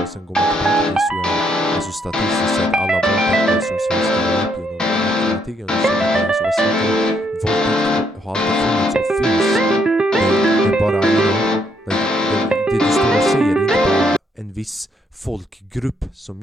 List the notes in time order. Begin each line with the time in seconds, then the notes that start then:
0.36 E3 G#3 D4 G4 G#5
0.50 E3 G#3 D4 G4
0.66 G#5
0.96 G#5
1.10 B5
1.24 E3 G#3 D4 G4
1.39 E3 G#3 D4 G4
2.14 A2 G3 C4 E4
2.28 A2 G3 C4 E4
2.74 G5
2.89 E5
3.03 A2 G3 C4 E4 D5
3.16 A2 G3 C4 E4 G5
3.33 E5
3.48 D5
3.62 C5
3.91 A2 G3 C4 E4
4.06 A2 G3 C4 E4
4.80 A2 G3 C4 E4
4.95 A2 G3 C4 E4
5.69 A2 G3 C4 E4
5.83 A2 G3 C4 E4 D5
6.00 E5
6.15 D5
6.29 D5
6.44 E5
6.58 A2 G3 C4 E4 D5
6.72 A2 G3 C4 E4 A4
7.47 D3 A3 C4 F4
7.61 D3 A3 C4 F4
8.35 D3 A3 C4 F4
8.50 D3 A3 C4 F4
8.96 C5
9.10 G4
9.24 A2 G3 C4 E4
9.39 A2 G3 C4 E4 G4
9.55 C5
9.71 G4
9.86 E4
10.00 G4
10.13 A2 G3 C4 E4 C5
10.27 A2 G3 C4 E4 G4
10.44 E4
10.59 G4
10.73 C5
10.89 G4
11.02 A2 G3 C4 E4
11.16 A2 G3 C4 E4 G4
11.34 A4
11.91 A2 G3 C4 E4
12.06 A2 G3 C4 E4
12.51 C5
12.67 G4
12.80 D3 A3 C4 D4 F4
12.95 D3 A3 C4 F4 G4
13.12 C5
13.26 G4
13.41 D4
13.56 G4
13.69 D3 A3 C4 F4 C5
13.83 D3 A3 C4 F4 G4
14.00 D4